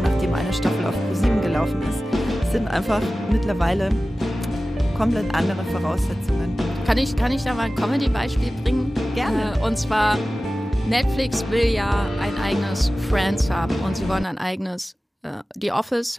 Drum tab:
CC |----------------|----------------|----------------|----------------|
HH |x-x-x-x---------|x-x-x-x-x-x-x-x-|x-x-x-x-x-x-x-x-|x-x-x-x-x-x-x-x-|
SD |----o---------oo|---oo-------o---|----o-------o---|----o-------o---|
BD |o-------o-------|o-----o-o-o-----|o-------o-o---o-|o-----o-o-o-----|

CC |----------------|x---------------|
HH |x-x-x-x-x-x-x-x-|--x-x-x-x-x-x-x-|
SD |----o-------o---|---oo-------o---|
BD |o-------o-o---o-|o-----o-o-o-----|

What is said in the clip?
nachdem eine Staffel auf Pro7 gelaufen ist, sind einfach mittlerweile komplett andere Voraussetzungen. Kann ich, kann ich da mal ein Comedy-Beispiel bringen? Gerne. Äh, und zwar, Netflix will ja ein eigenes Friends haben und sie wollen ein eigenes äh, The Office